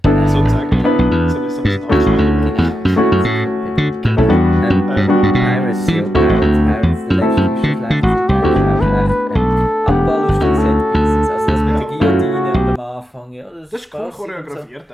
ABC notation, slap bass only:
X:1
M:4/4
L:1/16
Q:"Swing 16ths" 1/4=113
K:D
V:1 name="Slap bass" clef=bass
G,,,3 A,,, z B,,, z B,,, E,,2 z2 G,, z D,, A,,, | D,,3 E,, z F,, z F,, A,,2 z2 D, z A,, B,,, | E,,3 F,, z G,, z G,, B,,2 z2 E, z D,, A,,, | D,,3 E,, z F,, z F,, z D, z D, A,,, z =C,, D,, |
G,,,2 G,,,3 z B,,,3 z E,,,2 z G,,, D,,2- | D,,2 D,,3 z D,,3 z F,,2 z2 B,,,2 |]